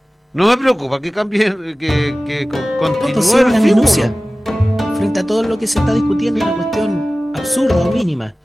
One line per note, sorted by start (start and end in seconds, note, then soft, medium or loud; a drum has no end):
1.88 2.55 D4 medium
1.88 darbuka dum medium
1.88 frame drum medium
2.53 2.88 C4 medium
2.53 darbuka tek medium
2.53 frame drum medium
2.85 2.93 B3 medium
2.85 darbuka tek medium
2.85 frame drum medium
2.94 2.99 B3 medium
3.01 3.07 B3 medium
3.09 3.15 B3 medium
3.17 3.23 B3 medium
3.24 3.31 B3 soft
3.32 3.37 B3 medium
3.39 3.47 B3 medium
3.50 3.82 A3 medium
3.50 darbuka tek medium
3.50 frame drum medium
3.82 4.45 G#3 medium
3.82 darbuka dum medium
3.82 frame drum medium
4.46 4.80 A3 medium
4.46 darbuka tek medium
4.46 frame drum medium
4.79 5.75 D4 medium
4.79 darbuka tek medium
4.79 frame drum medium
5.14 darbuka ka soft
5.44 darbuka tek medium
5.44 frame drum medium
5.76 6.40 D4 medium
5.76 frame drum medium
5.76 darbuka dum medium
6.40 6.72 E4 medium
6.40 darbuka tek medium
6.40 frame drum medium
6.73 7.36 D4 medium
6.73 darbuka tek medium
6.73 frame drum medium
7.08 darbuka ka soft
7.37 7.71 C4 medium
7.37 darbuka tek medium
7.37 frame drum medium
7.70 7.75 A3 medium
7.70 frame drum medium
7.70 darbuka dum medium
7.77 7.84 A3 soft
7.85 7.90 A3 medium
7.92 7.99 A3 soft